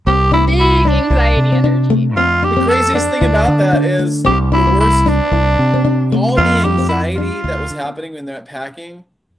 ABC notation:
X:1
M:4/4
L:1/16
Q:"Swing 16ths" 1/4=114
K:C
V:1 name="Tenor saxophone"
G2 E2 E2 D8 z2 | F2 G2 A2 D8 z2 | G2 E2 E2 D8 z2 | F2 G2 E2 F8 z2 |]
V:2 name="Steel-string acoustic guitar"
C2 D C2 z D2 E2 z C D2 A,2 | C2 D C2 z D2 E2 z C D2 A,2 | C2 D C2 z D2 E2 z C D2 A,2 | C2 D C2 z D2 E2 z C D2 A,2 |]
V:3 name="Fingered electric bass" clef=bass
C,,8 C,,2 C,6 | F,,8 D,,2 D,6 | C,,8 C,,2 C,6 | F,,8 D,,2 D,6 |]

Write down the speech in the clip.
big anxiety energy. the craziest thing about that is the worst all the anxiety that was happening when that packing